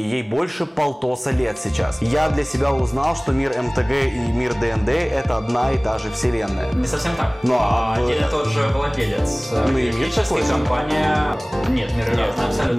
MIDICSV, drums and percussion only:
0, 0, Header, 1, 2, 480
1, 0, Start_track
1, 0, Key_signature, -1, "minor"
1, 0, Tempo, 491803
1, 1283, Time_signature, 4, 2, 24, 8
1, 12375, End_track
2, 0, Start_track
2, 0, Title_t, "Drums"
2, 1283, Note_on_c, 9, 36, 111
2, 1380, Note_off_c, 9, 36, 0
2, 1523, Note_on_c, 9, 46, 92
2, 1621, Note_off_c, 9, 46, 0
2, 1763, Note_on_c, 9, 36, 107
2, 1860, Note_off_c, 9, 36, 0
2, 2003, Note_on_c, 9, 46, 87
2, 2101, Note_off_c, 9, 46, 0
2, 2242, Note_on_c, 9, 36, 108
2, 2340, Note_off_c, 9, 36, 0
2, 2482, Note_on_c, 9, 46, 103
2, 2580, Note_off_c, 9, 46, 0
2, 2722, Note_on_c, 9, 36, 107
2, 2820, Note_off_c, 9, 36, 0
2, 2962, Note_on_c, 9, 46, 86
2, 3060, Note_off_c, 9, 46, 0
2, 3202, Note_on_c, 9, 36, 113
2, 3299, Note_off_c, 9, 36, 0
2, 3443, Note_on_c, 9, 46, 100
2, 3540, Note_off_c, 9, 46, 0
2, 3682, Note_on_c, 9, 36, 116
2, 3780, Note_off_c, 9, 36, 0
2, 3922, Note_on_c, 9, 36, 62
2, 3922, Note_on_c, 9, 46, 92
2, 4020, Note_off_c, 9, 36, 0
2, 4020, Note_off_c, 9, 46, 0
2, 4162, Note_on_c, 9, 36, 116
2, 4260, Note_off_c, 9, 36, 0
2, 4403, Note_on_c, 9, 46, 105
2, 4501, Note_off_c, 9, 46, 0
2, 4642, Note_on_c, 9, 36, 114
2, 4740, Note_off_c, 9, 36, 0
2, 4884, Note_on_c, 9, 46, 89
2, 4981, Note_off_c, 9, 46, 0
2, 5123, Note_on_c, 9, 36, 110
2, 5220, Note_off_c, 9, 36, 0
2, 5364, Note_on_c, 9, 46, 102
2, 5462, Note_off_c, 9, 46, 0
2, 5602, Note_on_c, 9, 36, 118
2, 5700, Note_off_c, 9, 36, 0
2, 5844, Note_on_c, 9, 46, 93
2, 5942, Note_off_c, 9, 46, 0
2, 6083, Note_on_c, 9, 36, 116
2, 6180, Note_off_c, 9, 36, 0
2, 6323, Note_on_c, 9, 46, 105
2, 6421, Note_off_c, 9, 46, 0
2, 6563, Note_on_c, 9, 36, 116
2, 6660, Note_off_c, 9, 36, 0
2, 6803, Note_on_c, 9, 46, 90
2, 6901, Note_off_c, 9, 46, 0
2, 7042, Note_on_c, 9, 36, 109
2, 7140, Note_off_c, 9, 36, 0
2, 7283, Note_on_c, 9, 46, 105
2, 7381, Note_off_c, 9, 46, 0
2, 7522, Note_on_c, 9, 36, 116
2, 7620, Note_off_c, 9, 36, 0
2, 7763, Note_on_c, 9, 36, 62
2, 7764, Note_on_c, 9, 46, 92
2, 7860, Note_off_c, 9, 36, 0
2, 7861, Note_off_c, 9, 46, 0
2, 8003, Note_on_c, 9, 36, 114
2, 8100, Note_off_c, 9, 36, 0
2, 8243, Note_on_c, 9, 46, 103
2, 8341, Note_off_c, 9, 46, 0
2, 8483, Note_on_c, 9, 36, 112
2, 8580, Note_off_c, 9, 36, 0
2, 8723, Note_on_c, 9, 46, 93
2, 8821, Note_off_c, 9, 46, 0
2, 8963, Note_on_c, 9, 36, 109
2, 8963, Note_on_c, 9, 42, 59
2, 8968, Note_on_c, 9, 54, 38
2, 9060, Note_off_c, 9, 36, 0
2, 9061, Note_off_c, 9, 42, 0
2, 9065, Note_off_c, 9, 54, 0
2, 9203, Note_on_c, 9, 46, 99
2, 9207, Note_on_c, 9, 54, 82
2, 9301, Note_off_c, 9, 46, 0
2, 9305, Note_off_c, 9, 54, 0
2, 9329, Note_on_c, 9, 42, 49
2, 9332, Note_on_c, 9, 54, 52
2, 9427, Note_off_c, 9, 42, 0
2, 9430, Note_off_c, 9, 54, 0
2, 9442, Note_on_c, 9, 42, 61
2, 9443, Note_on_c, 9, 36, 110
2, 9444, Note_on_c, 9, 54, 34
2, 9446, Note_on_c, 9, 39, 108
2, 9540, Note_off_c, 9, 36, 0
2, 9540, Note_off_c, 9, 42, 0
2, 9541, Note_off_c, 9, 54, 0
2, 9544, Note_off_c, 9, 39, 0
2, 9569, Note_on_c, 9, 42, 33
2, 9666, Note_off_c, 9, 42, 0
2, 9683, Note_on_c, 9, 46, 87
2, 9687, Note_on_c, 9, 54, 87
2, 9780, Note_off_c, 9, 46, 0
2, 9784, Note_off_c, 9, 54, 0
2, 9808, Note_on_c, 9, 42, 48
2, 9811, Note_on_c, 9, 54, 51
2, 9906, Note_off_c, 9, 42, 0
2, 9909, Note_off_c, 9, 54, 0
2, 9918, Note_on_c, 9, 54, 36
2, 9923, Note_on_c, 9, 36, 112
2, 9923, Note_on_c, 9, 42, 58
2, 10016, Note_off_c, 9, 54, 0
2, 10020, Note_off_c, 9, 42, 0
2, 10021, Note_off_c, 9, 36, 0
2, 10162, Note_on_c, 9, 46, 100
2, 10166, Note_on_c, 9, 54, 83
2, 10260, Note_off_c, 9, 46, 0
2, 10264, Note_off_c, 9, 54, 0
2, 10286, Note_on_c, 9, 54, 53
2, 10288, Note_on_c, 9, 42, 49
2, 10384, Note_off_c, 9, 54, 0
2, 10385, Note_off_c, 9, 42, 0
2, 10403, Note_on_c, 9, 36, 112
2, 10403, Note_on_c, 9, 42, 62
2, 10404, Note_on_c, 9, 54, 38
2, 10407, Note_on_c, 9, 39, 114
2, 10500, Note_off_c, 9, 36, 0
2, 10501, Note_off_c, 9, 42, 0
2, 10502, Note_off_c, 9, 54, 0
2, 10505, Note_off_c, 9, 39, 0
2, 10528, Note_on_c, 9, 42, 33
2, 10625, Note_off_c, 9, 42, 0
2, 10642, Note_on_c, 9, 54, 88
2, 10643, Note_on_c, 9, 46, 88
2, 10740, Note_off_c, 9, 46, 0
2, 10740, Note_off_c, 9, 54, 0
2, 10769, Note_on_c, 9, 42, 50
2, 10769, Note_on_c, 9, 54, 49
2, 10867, Note_off_c, 9, 42, 0
2, 10867, Note_off_c, 9, 54, 0
2, 10883, Note_on_c, 9, 36, 108
2, 10884, Note_on_c, 9, 42, 61
2, 10889, Note_on_c, 9, 54, 37
2, 10980, Note_off_c, 9, 36, 0
2, 10982, Note_off_c, 9, 42, 0
2, 10987, Note_off_c, 9, 54, 0
2, 11124, Note_on_c, 9, 46, 91
2, 11125, Note_on_c, 9, 54, 90
2, 11221, Note_off_c, 9, 46, 0
2, 11223, Note_off_c, 9, 54, 0
2, 11242, Note_on_c, 9, 54, 46
2, 11249, Note_on_c, 9, 42, 50
2, 11340, Note_off_c, 9, 54, 0
2, 11346, Note_off_c, 9, 42, 0
2, 11362, Note_on_c, 9, 36, 109
2, 11363, Note_on_c, 9, 42, 63
2, 11365, Note_on_c, 9, 54, 33
2, 11367, Note_on_c, 9, 39, 109
2, 11460, Note_off_c, 9, 36, 0
2, 11461, Note_off_c, 9, 42, 0
2, 11462, Note_off_c, 9, 54, 0
2, 11465, Note_off_c, 9, 39, 0
2, 11490, Note_on_c, 9, 42, 34
2, 11587, Note_off_c, 9, 42, 0
2, 11602, Note_on_c, 9, 36, 59
2, 11603, Note_on_c, 9, 46, 84
2, 11610, Note_on_c, 9, 54, 87
2, 11700, Note_off_c, 9, 36, 0
2, 11701, Note_off_c, 9, 46, 0
2, 11708, Note_off_c, 9, 54, 0
2, 11729, Note_on_c, 9, 42, 49
2, 11732, Note_on_c, 9, 54, 50
2, 11826, Note_off_c, 9, 42, 0
2, 11830, Note_off_c, 9, 54, 0
2, 11842, Note_on_c, 9, 36, 105
2, 11843, Note_on_c, 9, 42, 61
2, 11845, Note_on_c, 9, 54, 39
2, 11940, Note_off_c, 9, 36, 0
2, 11941, Note_off_c, 9, 42, 0
2, 11943, Note_off_c, 9, 54, 0
2, 12082, Note_on_c, 9, 46, 100
2, 12083, Note_on_c, 9, 54, 91
2, 12180, Note_off_c, 9, 46, 0
2, 12181, Note_off_c, 9, 54, 0
2, 12208, Note_on_c, 9, 54, 51
2, 12209, Note_on_c, 9, 42, 49
2, 12306, Note_off_c, 9, 42, 0
2, 12306, Note_off_c, 9, 54, 0
2, 12323, Note_on_c, 9, 36, 111
2, 12323, Note_on_c, 9, 42, 64
2, 12327, Note_on_c, 9, 39, 115
2, 12327, Note_on_c, 9, 54, 37
2, 12375, Note_off_c, 9, 36, 0
2, 12375, Note_off_c, 9, 39, 0
2, 12375, Note_off_c, 9, 42, 0
2, 12375, Note_off_c, 9, 54, 0
2, 12375, End_track
0, 0, End_of_file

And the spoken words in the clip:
Ей больше полтоса лет сейчас. Я для себя узнал, что мир MTG и мир ДНД это одна и та же вселенная. Не совсем так. Ну, а в- Один и тот же владелец. Ну, и мир такой же. компания... Нет, миры Нет, разные абсолютно.